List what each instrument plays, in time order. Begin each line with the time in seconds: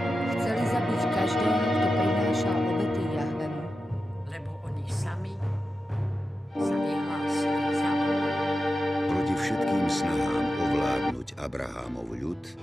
Already playing: double bass section A#1, trombone section A#2 F3, cello section A#2, french horn section A#3 C#4, viola section C#4, violin section A#4 F5
0.54 double bass section A#1, cello section A#2, timpani A#2, trombone section A#2 F#3, french horn section A#3 D#4, viola section D#4, violin section A#4 F#5
6.54 double bass section G1, cello section G2, trombone section D3 G3, french horn section A#3 D4, viola section D4, violin section A#4 G5
8.04 trombone section D3 G3, french horn section A#3 D4
9.54 double bass section G1, cello section G2, trombone section D3 G3, french horn section A#3 D4, viola section D4, violin section A#4 G5
11.04 trombone section D3 G3, french horn section A#3 D4